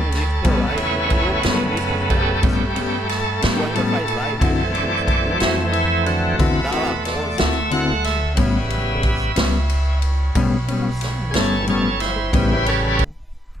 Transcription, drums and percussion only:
0.12 snare soft
0.12 ride medium
0.45 kick loud
0.45 ride medium
0.78 ride medium
1.10 kick medium
1.10 ride medium
1.43 snare loud
1.43 ride medium
1.77 ride medium
2.10 kick medium
2.10 ride medium
2.43 kick loud
2.43 ride medium
2.76 ride medium
3.09 snare soft
3.09 ride medium
3.42 snare loud
3.42 ride medium
3.76 ride medium
4.08 ride medium
4.41 kick loud
4.41 ride medium
4.75 ride medium
5.08 kick medium
5.08 ride medium
5.40 snare loud
5.40 ride medium
5.73 ride medium
6.06 ride medium
6.39 kick loud
6.39 ride medium
6.72 ride medium
7.05 snare soft
7.05 ride medium
7.38 snare loud
7.38 ride medium
7.71 ride medium
8.04 snare soft
8.04 ride medium
8.37 kick loud
8.37 ride medium
8.70 ride medium
9.03 kick medium
9.03 ride medium
9.36 snare loud
9.36 ride medium
9.70 ride medium
10.02 ride medium
10.35 kick loud
10.35 ride medium
10.68 ride medium
11.01 snare soft
11.01 ride medium
11.34 snare loud
11.34 ride medium
11.68 ride medium
12.00 snare soft
12.00 ride medium
12.33 kick loud
12.33 ride medium
12.66 ride medium
12.99 kick medium
12.99 ride medium

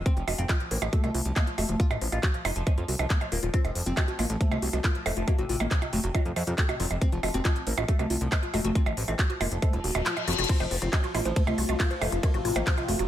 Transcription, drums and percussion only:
0.06 kick loud
0.06 closed hi-hat medium
0.17 closed hi-hat soft
0.28 open hi-hat loud
0.28 percussion blips medium
0.38 closed hi-hat medium
0.49 kick loud
0.49 clap loud
0.49 closed hi-hat soft
0.49 percussion blips soft
0.60 closed hi-hat soft
0.71 open hi-hat loud
0.82 closed hi-hat medium
0.82 percussion blips medium
0.93 kick loud
0.93 closed hi-hat medium
1.04 closed hi-hat soft
1.04 percussion blips soft
1.15 open hi-hat loud
1.25 closed hi-hat medium
1.36 kick loud
1.36 clap loud
1.36 closed hi-hat medium
1.36 percussion blips medium
1.47 closed hi-hat soft
1.58 open hi-hat loud
1.58 percussion blips soft
1.69 closed hi-hat soft
1.80 kick loud
1.80 closed hi-hat medium
1.91 closed hi-hat soft
1.91 percussion blips medium
2.01 open hi-hat loud
2.12 closed hi-hat medium
2.12 percussion blips soft
2.23 kick loud
2.23 clap loud
2.23 closed hi-hat soft
2.34 closed hi-hat soft
2.45 open hi-hat loud
2.45 percussion blips medium
2.56 closed hi-hat medium
2.67 kick loud
2.67 closed hi-hat soft
2.67 percussion blips soft
2.78 closed hi-hat soft
2.88 open hi-hat loud
2.99 closed hi-hat medium
2.99 percussion blips medium
3.10 kick loud
3.10 clap loud
3.10 closed hi-hat medium
3.21 closed hi-hat soft
3.21 percussion blips soft
3.32 open hi-hat loud
3.43 closed hi-hat soft
3.54 kick loud
3.54 closed hi-hat medium
3.65 closed hi-hat soft
3.65 percussion blips soft
3.75 open hi-hat loud
3.86 closed hi-hat medium
3.97 kick loud
3.97 clap loud
3.97 closed hi-hat medium
3.97 percussion blips medium
4.08 closed hi-hat soft
4.19 open hi-hat loud
4.19 percussion blips soft
4.30 closed hi-hat soft
4.41 kick loud
4.41 closed hi-hat soft
4.51 closed hi-hat soft
4.51 percussion blips medium
4.62 open hi-hat loud
4.73 closed hi-hat medium
4.73 percussion blips soft
4.84 kick loud
4.84 clap loud
4.84 closed hi-hat medium
4.95 closed hi-hat soft
5.06 open hi-hat loud
5.06 percussion blips medium
5.17 closed hi-hat soft
5.28 kick loud
5.28 closed hi-hat medium
5.28 percussion blips soft
5.38 closed hi-hat soft
5.49 open hi-hat loud
5.60 closed hi-hat medium
5.60 percussion blips medium
5.71 kick loud
5.71 clap loud
5.71 closed hi-hat medium
5.82 closed hi-hat soft
5.82 percussion blips soft
5.93 open hi-hat loud
6.04 closed hi-hat medium
6.15 kick loud
6.15 closed hi-hat medium
6.15 percussion blips medium
6.25 closed hi-hat soft
6.36 open hi-hat loud
6.36 percussion blips soft
6.47 closed hi-hat medium
6.58 kick loud
6.58 clap loud
6.58 closed hi-hat medium
6.69 closed hi-hat soft
6.69 percussion blips medium
6.80 open hi-hat loud
6.91 closed hi-hat medium
6.91 percussion blips soft
7.01 kick loud
7.01 closed hi-hat medium
7.12 closed hi-hat soft
7.23 open hi-hat loud
7.23 percussion blips medium
7.34 closed hi-hat medium
7.45 kick loud
7.45 clap loud
7.45 closed hi-hat medium
7.45 percussion blips soft
7.56 closed hi-hat soft
7.67 open hi-hat loud
7.78 closed hi-hat medium
7.78 percussion blips medium
7.88 kick loud
7.88 closed hi-hat medium
7.99 closed hi-hat soft
7.99 percussion blips soft
8.10 open hi-hat loud
8.21 closed hi-hat medium
8.32 kick loud
8.32 clap loud
8.32 closed hi-hat medium
8.32 percussion blips medium
8.43 closed hi-hat soft
8.54 open hi-hat loud
8.54 percussion blips soft
8.65 closed hi-hat medium
8.75 kick loud
8.75 closed hi-hat medium
8.86 closed hi-hat soft
8.86 percussion blips medium
8.97 open hi-hat loud
9.08 closed hi-hat medium
9.08 percussion blips soft
9.19 kick loud
9.19 clap loud
9.19 closed hi-hat medium
9.30 closed hi-hat soft
9.41 open hi-hat loud
9.41 percussion blips medium
9.52 closed hi-hat medium
9.62 kick loud
9.62 closed hi-hat medium
9.62 percussion blips soft
9.73 closed hi-hat soft
9.84 open hi-hat loud
9.95 closed hi-hat medium
9.95 percussion blips medium
10.06 clap loud
10.06 closed hi-hat medium
10.17 closed hi-hat soft
10.17 percussion blips soft
10.28 closed hi-hat medium
10.28 open hi-hat loud
10.33 closed hi-hat medium
10.38 closed hi-hat medium
10.44 closed hi-hat medium
10.49 kick loud
10.49 crash medium
10.49 ride medium
10.60 closed hi-hat soft
10.60 percussion blips soft
10.71 open hi-hat loud
10.82 closed hi-hat medium
10.93 kick loud
10.93 clap loud
10.93 closed hi-hat medium
10.93 ride medium
10.93 percussion blips medium
11.04 closed hi-hat soft
11.15 open hi-hat loud
11.15 percussion blips soft
11.25 closed hi-hat medium
11.36 kick loud
11.36 closed hi-hat medium
11.36 ride medium
11.47 closed hi-hat soft
11.47 percussion blips medium
11.58 open hi-hat loud
11.69 closed hi-hat medium
11.69 percussion blips soft
11.80 kick loud
11.80 clap loud
11.80 closed hi-hat medium
11.80 ride medium
11.91 closed hi-hat soft
12.01 open hi-hat loud
12.01 percussion blips medium
12.12 closed hi-hat medium
12.23 kick loud
12.23 closed hi-hat medium
12.23 ride medium
12.23 percussion blips soft
12.34 closed hi-hat soft
12.45 open hi-hat loud
12.56 closed hi-hat medium
12.56 percussion blips medium
12.67 kick loud
12.67 clap loud
12.67 closed hi-hat medium
12.67 ride medium
12.78 closed hi-hat soft
12.78 percussion blips soft
12.88 open hi-hat loud
12.99 closed hi-hat medium

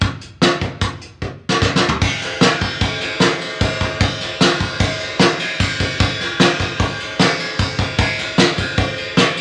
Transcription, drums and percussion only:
0.01 kick loud
0.01 closed hi-hat medium
0.21 closed hi-hat medium
0.42 snare loud
0.42 closed hi-hat medium
0.61 kick medium
0.61 closed hi-hat medium
0.81 kick loud
0.81 snare soft
0.81 closed hi-hat loud
1.01 closed hi-hat medium
1.22 kick medium
1.49 snare medium
1.62 kick loud
1.62 snare medium
1.76 snare medium
1.89 floor tom medium
2.01 kick loud
2.01 crash loud
2.22 snare soft
2.22 ride medium
2.41 snare loud
2.41 ride loud
2.61 kick medium
2.61 ride medium
2.81 kick loud
2.81 ride loud
3.01 snare soft
3.01 ride medium
3.20 snare loud
3.20 ride loud
3.41 ride medium
3.61 kick loud
3.61 snare soft
3.61 ride loud
3.81 kick medium
3.81 snare soft
3.81 ride medium
4.00 kick loud
4.00 ride loud
4.21 snare soft
4.21 ride medium
4.41 snare loud
4.41 ride loud
4.60 kick medium
4.60 ride medium
4.80 kick loud
4.80 snare soft
4.80 ride loud
5.00 ride medium
5.19 snare loud
5.19 ride loud
5.40 ride medium
5.60 kick loud
5.60 snare soft
5.60 ride loud
5.80 kick medium
5.80 ride medium
6.00 kick loud
6.00 ride loud
6.21 snare soft
6.21 ride medium
6.40 snare loud
6.40 ride loud
6.59 kick medium
6.59 snare soft
6.59 ride medium
6.80 kick loud
6.80 ride loud
7.00 ride medium
7.19 snare loud
7.19 ride loud
7.39 ride medium
7.58 kick loud
7.58 ride loud
7.79 kick medium
7.79 ride medium
7.99 kick loud
7.99 ride loud
8.19 snare soft
8.19 ride medium
8.38 snare loud
8.38 ride loud
8.58 kick medium
8.58 ride medium
8.77 kick loud
8.77 ride loud
8.98 ride medium
9.17 snare loud
9.17 ride loud
9.37 ride medium

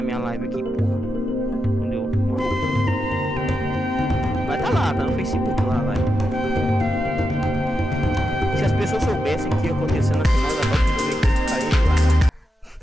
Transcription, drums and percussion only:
0.79 mid tom medium
1.64 mid tom medium
2.13 mid tom medium
2.38 muted conga soft
2.51 djembe tone medium
2.62 muted conga soft
2.62 high conga medium
2.75 mid tom medium
2.87 muted conga soft
2.87 djembe tone medium
3.11 djembe tone medium
3.11 high conga medium
3.24 muted conga soft
3.36 high conga medium
3.49 djembe slap medium
3.49 muted conga soft
3.49 djembe tone medium
3.60 high conga medium
3.74 muted conga soft
3.74 djembe tone medium
3.98 muted conga soft
3.98 high conga loud
4.10 djembe tone medium
4.10 low conga medium
4.23 djembe slap medium
4.23 low conga medium
4.35 muted conga soft
4.35 djembe tone medium
4.59 muted conga soft
4.59 high conga medium
4.72 mid tom medium
4.72 djembe tone medium
4.72 low conga medium
4.83 muted conga soft
4.97 djembe tone medium
5.08 high conga soft
5.08 low conga medium
5.21 muted conga soft
5.33 djembe tone medium
5.46 muted conga soft
5.58 mid tom medium
5.58 djembe slap loud
5.58 djembe tone medium
5.71 muted conga soft
5.71 high conga medium
5.95 muted conga soft
5.95 djembe slap medium
5.95 high conga medium
5.95 djembe tone medium
5.95 low conga medium
6.07 mid tom medium
6.20 djembe slap medium
6.20 djembe tone medium
6.32 muted conga soft
6.56 muted conga soft
6.56 high conga medium
6.56 djembe tone medium
6.69 mid tom medium
6.80 muted conga medium
6.80 djembe tone medium
7.05 high conga medium
7.18 muted conga soft
7.18 djembe tone medium
7.30 high conga medium
7.43 djembe slap medium
7.43 muted conga soft
7.43 djembe tone medium
7.55 high conga medium
7.67 muted conga soft
7.79 djembe tone medium
7.92 muted conga medium
7.92 high conga loud
8.03 djembe tone medium
8.03 low conga loud
8.17 djembe slap medium
8.17 low conga medium
8.28 muted conga soft
8.42 djembe tone medium
8.52 muted conga soft
8.52 high conga medium
8.66 mid tom medium
8.66 djembe tone medium
8.66 low conga medium
8.78 muted conga medium
9.02 djembe slap medium
9.02 high conga medium
9.02 djembe tone medium
9.02 low conga medium
9.15 muted conga soft
9.28 djembe tone medium
9.39 muted conga medium
9.51 mid tom medium
9.51 djembe slap medium
9.64 muted conga soft
9.64 djembe tone medium
9.64 high conga medium
9.88 muted conga soft
9.88 djembe slap medium
9.88 djembe tone medium
9.88 high conga medium
9.88 low conga loud
10.00 mid tom medium
10.14 djembe slap medium
10.25 finger snap medium
10.25 kick loud
10.25 crash loud
10.25 shaker medium
10.38 closed hi-hat soft
10.38 shaker soft
10.49 open hi-hat medium
10.49 shaker loud
10.63 finger snap medium
10.63 clap soft
10.63 closed hi-hat medium
10.63 mid tom medium
10.63 shaker soft
10.74 kick loud
10.74 clap loud
10.74 shaker medium
10.87 closed hi-hat soft
10.87 shaker soft
10.99 open hi-hat medium
10.99 shaker medium
11.12 closed hi-hat medium
11.12 shaker soft
11.23 finger snap medium
11.23 kick loud
11.23 shaker medium
11.36 closed hi-hat soft
11.36 shaker soft
11.48 open hi-hat medium
11.48 shaker loud
11.60 closed hi-hat medium
11.60 shaker soft
11.72 kick loud
11.72 clap loud
11.72 shaker soft
11.85 shaker soft
11.97 finger snap medium
11.97 open hi-hat medium
11.97 shaker medium
12.09 closed hi-hat medium
12.09 shaker soft
12.21 finger snap medium
12.21 kick loud
12.21 shaker medium

